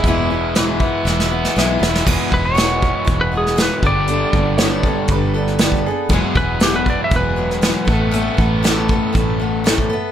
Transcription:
<<
  \new Staff \with { instrumentName = "Electric slide guitar" } { \time 4/4 \key e \mixolydian \tempo 4 = 119 r1 | r8 b'16 cis''4. b'16 gis'8 b'8 d''8~ | d''4. r2 r8 | r8 b'8 g'16 b'16 d''16 e''16 b'2 |
r1 | }
  \new Staff \with { instrumentName = "Upright piano" } { \time 4/4 \key e \mixolydian <e' gis'>4. r2 r8 | r1 | r4 cis''4 b'4. gis'8 | r1 |
r1 | }
  \new Staff \with { instrumentName = "Steel-string acoustic guitar" } { \time 4/4 \key e \mixolydian <e, b, e gis b e'>8 <e gis b e'>8 <e, b, e gis b e'>8 <e gis b e'>8 <e gis b e'>8 <e gis b e'>8 <e, b, e gis b e'>8 <e gis b e'>8 | <e, b, e gis b fis'>8 <e gis b fis'>8 <e, b, e gis b fis'>8 <e gis b fis'>8 <e gis b fis'>8 <e gis b fis'>8 <e, b, e gis b fis'>8 <b d' a'>8 | <g b d' a'>8 <b d' a'>8 <g b d' a'>8 <b d' a'>8 <g b d' a'>8 <b d' a'>8 <g b d' a'>8 <b d' a'>8 | <e, b, fis gis b gis'>8 <fis gis b gis'>8 <e, b, fis gis b gis'>8 <fis gis b gis'>8 <fis gis b gis'>8 <fis gis b gis'>8 <e, b, fis gis b gis'>8 <a b a'>8 |
<a, e a b a'>8 <a b a'>8 <a, e a b a'>8 <a b a'>8 <e a b a'>8 <a b a'>8 <a, e a b a'>8 <a b a'>8 | }
  \new Staff \with { instrumentName = "Overdriven electric guitar" } { \clef bass \time 4/4 \key e \mixolydian <e, gis b e'>8 b,8 e8 b8 e'8 b8 gis8 e'8 | <e, b, e gis b gis'>2.~ <e, b, e gis b gis'>8 <g, d g b d' g'>8~ | <g, d g b d' g'>2.~ <g, d g b d' g'>8 r8 | <e, b, e b e' gis'>2.~ <e, b, e b e' gis'>8 <a, e a b a'>8~ |
<a, e a b a'>2.~ <a, e a b a'>8 r8 | }
  \new Staff \with { instrumentName = "Fingered electric bass" } { \clef bass \time 4/4 \key e \mixolydian e,,2 e,,4 b,,8 e,,8 | e,,16 r16 e,,4. e,,4. g,,8~ | g,,8 g,,4. g,,2 | e,,16 r16 e,,4. e,,4. a,,8~ |
a,,8 a,,4. a,,2 | }
  \new DrumStaff \with { instrumentName = "Drums" } \drummode { \time 4/4 <hh bd>4 <hh sn>8 bd8 sn16 sn8 sn16 sn8 sn16 sn16 | <cymc bd>8 bd8 <hh sn>8 bd8 <hh bd>8. sn16 <hh sn>8 bd8 | hh8 bd8 <hh sn>8 bd8 <hh bd>8. sn16 <hh sn>16 bd8. | <hh bd>8 bd8 <hh sn>8 bd8 <hh bd>8. sn16 <hh sn>8 bd8 |
hh8 bd8 <hh sn>8 bd8 <hh bd>4 <hh sn>16 bd8. | }
>>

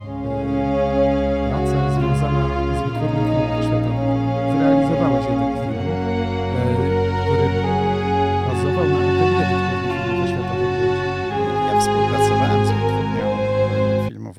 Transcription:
<<
  \new Staff \with { instrumentName = "Violin section" } { \time 3/4 \key des \major \tempo 4 = 64 f''2 f''4 | f''4 f''2 | ges''4 ges''2 | a''2 a''4 |
aes''2 aes''4 | }
  \new Staff \with { instrumentName = "Violin section" } { \time 3/4 \key des \major des'4. ges'8 f'4 | ees'4 des'2 | bes4 bes'4 aes'4 | ges'4. f'8 ges'4 |
aes'4. bes'8 c''4 | }
  \new Staff \with { instrumentName = "Viola section" } { \time 3/4 \key des \major <des' aes'>2 <des' aes'>4 | <des' aes'>4 <des' aes'>2 | <des' ges'>4 <des' ges'>2 | <des' ges'>2 <des' ges'>4 |
<c' ges'>2 <c' ges'>4 | }
  \new Staff \with { instrumentName = "Cello section" } { \clef bass \time 3/4 \key des \major des2. | bes,2. | ges,2.~ | ges,2. |
aes,2. | }
  \new Staff \with { instrumentName = "Double bass section" } { \clef bass \time 3/4 \key des \major des,2. | bes,,2. | ges,,2.~ | ges,,2. |
aes,,2. | }
>>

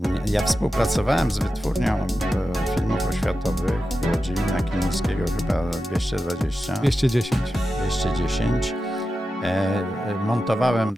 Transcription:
<<
  \new Staff \with { instrumentName = "Analog polysynth" } { \time 4/4 \key fis \phrygian \tempo 4 = 132 <a cis' fis'>16 r8 <a cis' fis'>16 r8 <a cis' fis'>8. <a cis' fis'>16 r8 <a cis' fis'>16 r8. | <a cis' fis'>16 r8 <a cis' fis'>16 r8 <a cis' fis'>8. <a cis' fis'>16 r8 <a cis' fis'>16 r8. | <g b e'>16 r8 <g b e'>16 r8 <g b e'>8. <g b e'>16 r8 <g b e'>16 r8. | r1 |
<a cis' fis'>16 r16 <a cis' fis'>2.~ <a cis' fis'>8~ | <a cis' fis'>1 | }
  \new Staff \with { instrumentName = "Synth drone" } { \time 4/4 \key fis \phrygian <cis' fis'>1~ | <cis' fis'>1~ | <cis' fis'>1~ | <cis' fis'>1 |
<fis cis'>1~ | <fis cis'>1 | }
  \new Staff \with { instrumentName = "Synth arpeggio sound" } { \clef bass \time 4/4 \key fis \phrygian fis16 r16 fis16 a16 cis'16 fis16 r16 fis16 a16 cis'16 fis16 r16 fis16 a16 cis'16 fis16 | r16 fis16 a16 cis'16 fis16 r16 fis16 a16 cis'16 fis16 r16 fis16 a16 cis'16 fis16 r16 | e16 g16 b16 e16 r16 e16 g16 b16 e16 r16 e16 g16 b16 e16 r16 e16 | r1 |
fis16 r16 fis16 r2. r16 | r1 | }
  \new Staff \with { instrumentName = "Sub bass" } { \clef bass \time 4/4 \key fis \phrygian r8 fis,,16 fis,,16 r8 fis,,16 fis,,16 r8 fis,,16 fis,,16 r8 fis,,16 fis,,16 | r8 fis,,16 fis,,16 r8 fis,,16 fis,,16 r8 fis,,16 fis,,16 r8 fis,,16 fis,,16 | r8 e,,16 e,,16 r8 e,,16 e,,16 r8 e,,16 e,,16 r8 e,,16 e,,16 | r1 |
fis,,16 r16 fis,,2~ fis,,8 r4 | r1 | }
  \new DrumStaff \with { instrumentName = "Drums" } \drummode { \time 4/4 <hh bd>8 hho16 hh16 <hh bd>8 hho16 hh16 <hh bd>8 hho16 hh16 <hh bd>8 hho16 hh16 | <hh bd>8 hho16 hh16 <hh bd>8 hho16 hh16 <hh bd>8 hho16 hh16 <hh bd>8 hho16 hh16 | <hh bd>8 hho16 hh16 <hh bd>8 hho16 hh16 <hh bd>8 hho16 hh16 <hh bd>8 hho16 hh16 | <hh bd>8 hho16 hh16 <hh bd>8 hho16 hh16 <hh bd>8 hho16 hh16 <hh bd>8 hho16 hh16 |
<bd sn>8 <cymc bd>8 r4 r4 r4 | r4 r4 r4 r4 | }
>>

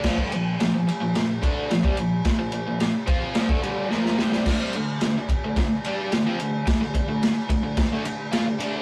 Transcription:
<<
  \new Staff \with { instrumentName = "Overdriven electric guitar" } { \clef bass \time 4/4 \key d \minor \tempo 4 = 109 <bes, f>16 <g, d>16 <bes, f>8 <bes, f>16 <bes, f>16 r16 <bes, f>16 <bes, f>8 <d a d'>8 <bes, f>16 <c g>16 <bes, f>8 | r16 <bes, f>16 <bes, f>16 <bes, f>8 r16 <f c' f'>8 <bes, f>16 <d a>16 <g, d g>8 <bes, f bes>8 <c g>16 <c g>16 | <d a>16 <c g>16 <d a>8 <d a>16 <d a>16 r16 <d a>16 <d a>8 <g d' g'>8 <d a>16 <f c'>16 <d a>8 | r16 <d a>16 <d a>16 <d a>8 r16 <d a>16 <d a>16 <d a>16 <d a>16 <d a>8 <bes f'>16 <d a>16 <d a d'>8 | }
  \new DrumStaff \with { instrumentName = "Drums" } \drummode { \time 4/4 <cymc bd sn>16 bd16 cymr8 <cymr sn>8 cymr8 <cymr sn>8 <bd cymr>8 <cymr sn>16 bd16 cymr8 | <bd cymr sn>8 cymr8 <cymr sn>8 <bd cymr>8 <cymr sn>16 bd16 cymr8 sn16 sn16 sn16 sn16 | <cymc bd sn>8 cymr8 <cymr sn>8 <bd cymr>8 <bd cymr sn>8 cymr8 <cymr sn>8 cymr8 | <bd cymr sn>8 <bd cymr>8 <cymr sn>8 <bd cymr>8 <bd cymr sn>8 cymr8 <cymr sn>8 cymr8 | }
>>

